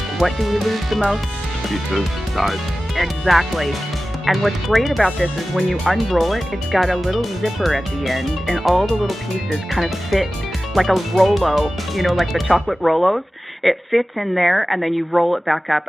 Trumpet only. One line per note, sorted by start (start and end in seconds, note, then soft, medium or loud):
0.00 0.21 G4 loud
0.19 0.62 A4 medium
0.61 0.81 F#4 loud
0.82 1.04 F#4 loud
1.02 1.45 G#4 medium
1.44 1.86 A4 loud
1.84 2.05 B4 medium
2.06 2.28 E4 medium
2.26 2.47 F#4 medium
2.48 2.81 G#4 loud
2.79 2.91 A4 medium
2.89 3.10 B4 medium
3.09 4.55 F#4 medium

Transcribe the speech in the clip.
what do we lose the most? Pieces, dice. Exactly. And what's great about this is when you unroll it, it's got a little zipper at the end, and all the little pieces kind of fit like a Rolo, you know, like the chocolate Rolos. It fits in there, and then you roll it back up.